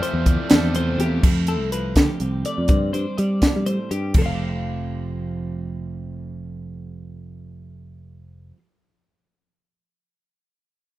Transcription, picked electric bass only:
0.14 0.36 E2 medium
0.51 0.96 E2 medium
0.98 1.21 E2 medium
1.23 1.60 F2 medium
1.60 1.93 C2 medium
1.96 2.07 D3 medium
2.20 2.42 C2 medium
2.58 2.69 F2 medium
2.69 2.91 G2 loud
2.94 3.05 G2 medium
3.19 3.40 G3 medium
3.56 3.77 G3 medium
3.91 4.13 G2 medium
4.15 8.51 F1 medium

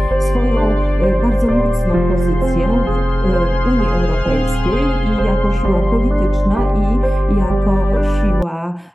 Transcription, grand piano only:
0.00 1.90 G3 medium
0.00 0.53 D4 medium
0.00 0.11 C5 medium
0.00 1.45 D5 medium
0.11 1.02 C5 medium
0.57 1.91 D4 medium
1.03 1.92 C5 medium
1.48 1.94 D5 medium
1.94 5.60 F3 medium
2.42 4.22 C4 medium
2.87 3.78 G#4 medium
3.33 5.14 C5 medium
3.79 4.71 G#4 medium
4.25 5.60 C4 medium
4.73 5.62 G#4 medium
5.18 5.63 C5 medium
5.65 7.45 G3 medium
6.11 7.45 D4 medium
6.57 7.46 G4 medium
7.03 7.48 C5 medium
7.50 8.43 G3 medium
7.96 8.43 D4 medium

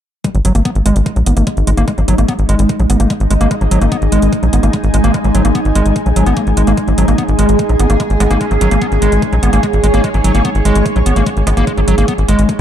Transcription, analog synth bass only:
0.35 0.41 G#1 medium
0.45 0.51 G#1 loud
0.55 0.61 G#1 medium
0.75 0.82 G#1 medium
0.86 0.92 G#1 loud
0.96 1.02 G#1 medium
1.16 1.23 A#1 medium
1.26 1.33 G#1 loud
1.37 1.43 G#1 medium
1.57 1.63 G#1 medium
1.67 1.74 G#1 loud
1.77 1.84 G#1 medium
1.98 2.04 G#1 medium
2.08 2.14 G#1 loud
2.18 2.25 G#1 medium
2.39 2.45 G#1 medium
2.49 2.55 G#1 loud
2.59 2.65 G#1 medium
2.80 2.86 A#1 medium
2.90 2.96 G#1 loud
3.00 3.06 G#1 medium
3.20 3.27 G#1 medium
3.31 3.37 G#1 loud
3.41 3.47 G#1 medium
3.61 3.68 G#1 medium
3.71 3.78 G#1 loud
3.82 3.88 G#1 medium
4.02 4.08 G#1 medium
4.12 4.19 G#1 loud
4.22 4.29 G#1 medium
4.43 4.49 A#1 medium
4.53 4.59 G#1 medium
4.63 4.70 G#1 medium
4.84 4.90 G#1 medium
4.94 5.00 G#1 loud
5.04 5.10 G#1 medium
5.24 5.31 G#1 medium
5.35 5.41 G#1 loud
5.45 5.51 G#1 medium
5.65 5.72 G#1 medium
5.75 5.82 G#1 loud
5.86 5.92 G#1 medium
6.06 6.12 A#1 medium
6.16 6.23 G#1 medium
6.26 6.33 G#1 medium
6.47 6.53 G#1 medium
6.57 6.63 G#1 loud
6.67 6.74 G#1 medium
6.88 6.94 G#1 medium
6.98 7.04 G#1 loud
7.08 7.15 G#1 medium
7.29 7.35 G#1 medium
7.39 7.45 G#1 loud
7.49 7.55 G#1 medium
7.69 7.76 A#1 medium
7.80 7.86 G#1 loud
7.90 7.96 G#1 medium
8.10 8.17 G#1 medium
8.20 8.27 G#1 loud
8.31 8.37 G#1 medium
8.51 8.57 G#1 medium
8.61 8.68 G#1 loud
8.71 8.78 G#1 medium
8.92 8.98 G#1 medium
9.02 9.08 G#1 loud
9.12 9.19 G#1 medium
9.33 9.39 A#1 medium
9.43 9.49 G#1 loud
9.53 9.59 G#1 medium
9.73 9.80 G#1 medium
9.84 9.90 G#1 loud
9.94 10.00 G#1 medium
10.14 10.21 G#1 medium
10.24 10.31 G#1 loud
10.35 10.41 G#1 medium
10.55 10.61 G#1 medium
10.65 10.72 G#1 loud
10.75 10.82 G#1 medium
10.96 11.02 A#1 medium
11.06 11.12 G#1 loud
11.16 11.23 G#1 medium
11.37 11.43 G#1 medium
11.47 11.53 G#1 loud
11.57 11.63 G#1 medium
11.78 11.84 G#1 medium
11.88 11.94 G#1 loud
11.98 12.04 G#1 medium
12.18 12.25 G#1 medium
12.29 12.35 G#1 loud
12.39 12.45 G#1 medium

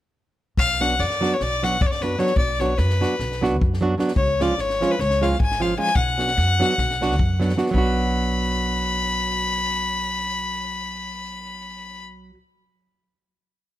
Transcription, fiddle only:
0.59 0.83 F5 loud
0.81 1.01 F#5 medium
1.00 1.35 D5 loud
1.34 1.44 C#5 medium
1.42 1.65 D5 medium
1.64 1.83 F#5 medium
1.82 1.88 D5 medium
1.86 1.92 C#5 medium
1.91 2.03 D5 medium
2.02 2.21 B4 medium
2.19 2.36 C#5 medium
2.38 2.61 D5 medium
2.60 2.80 C#5 medium
2.78 3.43 B4 medium
4.17 4.43 C#5 medium
4.41 4.62 D5 medium
4.60 4.93 C#5 medium
4.92 5.01 B4 medium
5.00 5.24 C#5 loud
5.22 5.40 F5 medium
5.41 5.63 G#5 medium
5.62 5.78 F5 medium
5.79 5.97 G#5 loud
5.95 7.57 F#5 loud
7.75 12.03 B5 medium

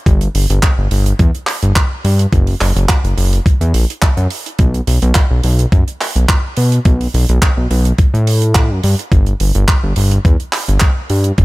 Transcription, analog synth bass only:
0.06 0.28 G1 loud
0.35 0.46 G1 medium
0.50 0.60 G1 loud
0.78 0.88 G1 medium
0.91 1.13 G1 loud
1.19 1.31 E2 medium
1.63 1.73 G1 medium
2.04 2.26 G2 medium
2.33 2.55 F#1 loud
2.61 2.72 F#1 loud
2.76 2.86 F#1 loud
3.04 3.14 F#1 medium
3.17 3.40 F#1 loud
3.61 3.73 E2 loud
3.74 3.85 A#1 medium
4.17 4.27 F#2 medium
4.59 4.81 B1 loud
4.87 4.99 B1 medium
5.02 5.12 B1 loud
5.31 5.41 B1 medium
5.44 5.66 B1 loud
5.72 5.84 F#2 medium
6.16 6.26 B1 medium
6.57 6.79 B2 medium
6.85 7.07 B1 loud
7.14 7.25 B1 loud
7.29 7.39 B1 loud
7.57 7.67 B1 medium
7.70 7.92 B1 medium
8.14 8.72 A2 loud
8.70 8.81 F#2 medium
8.84 8.95 G2 medium
9.12 9.34 G1 loud
9.40 9.52 G1 medium
9.55 9.65 G1 loud
9.83 9.94 G1 medium
9.97 10.19 G1 loud
10.25 10.36 E2 medium
10.68 10.79 G1 medium
11.10 11.32 G2 medium
11.38 11.44 F#1 loud

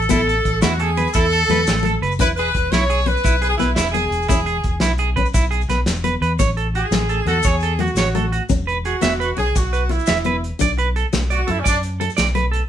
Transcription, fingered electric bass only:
0.11 0.39 A1 medium
0.46 0.60 A1 medium
0.63 1.05 E2 loud
1.15 1.43 E2 loud
1.49 1.63 E2 medium
1.68 1.96 A1 loud
2.02 2.20 F#1 medium
2.20 2.48 E1 loud
2.55 2.69 E1 medium
2.72 3.14 B1 loud
3.25 3.53 B1 loud
3.61 3.75 B1 medium
3.77 4.05 E1 loud
4.11 4.25 E1 medium
4.30 4.58 E1 loud
4.64 4.79 E1 medium
4.80 5.23 B1 loud
5.35 5.63 B1 loud
5.69 5.83 B1 medium
5.86 6.15 E1 loud
6.21 6.36 E2 loud
6.40 6.82 A1 loud
6.91 7.20 A1 medium
7.26 7.40 E2 medium
7.45 7.87 E2 medium
7.95 8.38 A1 loud
8.50 8.93 E1 loud
9.02 9.31 E1 medium
9.38 9.52 B1 medium
9.55 9.98 B1 medium
10.09 10.51 E1 loud
10.61 11.03 B1 loud
11.13 11.41 B1 medium
11.49 11.63 F#2 medium
11.66 12.08 F#2 medium
12.18 12.60 B1 loud

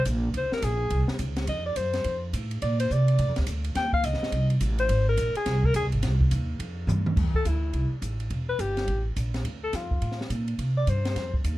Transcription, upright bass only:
0.06 0.33 A#1 medium
0.34 0.50 C#2 medium
0.52 muted upright bass stroke soft
0.62 0.90 A#1 medium
0.90 1.07 C2 medium
1.08 muted upright bass stroke soft
1.19 1.47 C#2 medium
1.47 1.75 F2 medium
1.76 2.04 F#2 medium
2.05 2.32 F2 medium
2.33 2.61 A2 medium
2.62 2.89 A#2 medium
2.90 3.18 C3 medium
3.19 3.28 A2 medium
3.28 3.37 F2 medium
3.38 3.46 D2 medium
3.47 3.75 D2 medium
3.75 4.03 D#2 medium
4.04 4.20 C#2 medium
4.21 muted upright bass stroke soft
4.32 4.60 C2 medium
4.61 4.88 A1 medium
4.89 5.17 G#1 medium
5.17 5.34 A#1 medium
5.46 5.74 C2 medium
5.75 5.83 D2 medium
5.83 5.92 C2 medium
5.93 6.02 G#1 medium
6.03 6.30 C2 medium
6.32 6.59 D#2 loud
6.59 6.87 F2 medium
6.87 7.15 G2 medium
7.16 7.33 F2 medium
7.34 muted upright bass stroke soft
7.45 7.72 D2 medium
7.73 7.90 C2 medium
7.91 muted upright bass stroke soft
8.02 8.30 A1 medium
8.31 8.58 E1 medium
8.59 8.87 G1 medium
8.88 9.15 A1 medium
9.16 9.44 A#1 medium
9.44 9.72 D2 medium
9.73 10.01 F2 medium
10.02 10.29 A2 medium
10.30 10.58 A#2 medium
10.58 10.86 C3 medium
10.87 11.15 G2 medium
11.16 11.43 F2 medium
11.44 11.58 D#2 medium

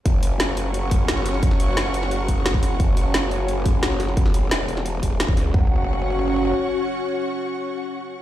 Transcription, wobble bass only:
0.06 1.41 F#1 loud
1.43 2.79 F#1 medium
2.80 4.16 F#1 loud
4.17 4.50 F#1 loud
4.51 5.01 E1 medium
5.03 5.36 E1 loud
5.37 5.53 C#2 loud
5.54 6.53 F#1 loud

